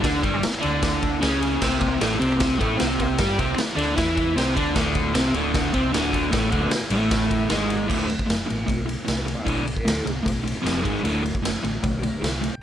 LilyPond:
<<
  \new Staff \with { instrumentName = "Overdriven electric guitar" } { \clef bass \time 4/4 \key c \lydian \tempo 4 = 153 <d d'>8 <g, g>8 r8 <d d'>4. <cis cis'>4 | <c c'>4 <a, a>8 <c c'>4 <a, a>8 <c c'>4 | <g g'>8 <c c'>8 r8 <d d'>8 <e e'>4 <c c'>8 <d d'>8 | <d, d>4 <c c'>8 <d, d>4 <c c'>8 <d, d>4 |
<a, a>8 <d, d>8 r8 <a, a>4. <gis, gis>4 | <d, a, d>8 <d, a,>8 <d, a,>8 <d, a,>8 <d, a,>8 <d, a,>8 <d, a,>8 <d, a,>8 | <d, a, d>8 <d, a,>8 <d, a,>8 <d, a,>8 <d, a,>8 <d, a,>8 <f, c f>8 <gis, dis gis>8 | <d, a, d>8 <d, a,>8 <d, a,>8 <d, a,>8 <d, a,>8 <d, a,>8 <d, a,>8 <d, a,>8 | }
  \new Staff \with { instrumentName = "Fingered electric bass" } { \clef bass \time 4/4 \key c \lydian d,8 g,,8 r8 d,4. cis,4 | c,4 a,,8 c,4 a,,8 c,4 | g,8 c,8 r8 d,8 e,4 c,8 d,8 | d,,4 c,8 d,,4 c,8 d,,4 |
a,,8 d,,8 r8 a,,4. gis,,4 | d,,4 fis,,8 a,,8 b,,4 c,4 | b,,4 d,8 c,8 b,,4 f,,8 gis,,8 | d,,4 fis,,8 a,,8 b,,4 c,4 | }
  \new DrumStaff \with { instrumentName = "Drums" } \drummode { \time 4/4 <bd cymr sn>8 <bd cymr>8 <cymr sn>8 cymr8 <bd cymr sn>8 <bd cymr>8 <cymr sn>8 cymr8 | <cymc bd sn>8 <bd cymr>8 <cymr sn>8 cymr8 <bd cymr sn>8 <bd cymr>8 <cymr sn>8 <bd cymr>8 | <bd cymr sn>8 <bd cymr>8 <cymr sn>8 cymr8 <bd cymr sn>8 <bd cymr>8 <cymr sn>8 <bd cymr>8 | <bd cymr sn>8 <bd cymr>8 <cymr sn>8 cymr8 <bd cymr sn>8 <bd cymr>8 <cymr sn>8 <bd cymr>8 |
<bd cymr sn>8 <bd cymr>8 <cymr sn>8 cymr8 <bd cymr sn>8 <bd cymr>8 <cymr sn>8 cymr8 | <cymc bd>8 cymr16 bd16 <cymr sn>8 cymr8 <bd cymr>8 cymr8 <cymr sn>8 cymr8 | <bd cymr>8 cymr16 bd16 <cymr sn>8 cymr8 <bd cymr>8 cymr8 <cymr sn>8 <bd cymr>8 | cymr8 cymr16 bd16 <cymr sn>8 cymr8 <bd cymr>8 cymr8 <cymr sn>8 cymr8 | }
>>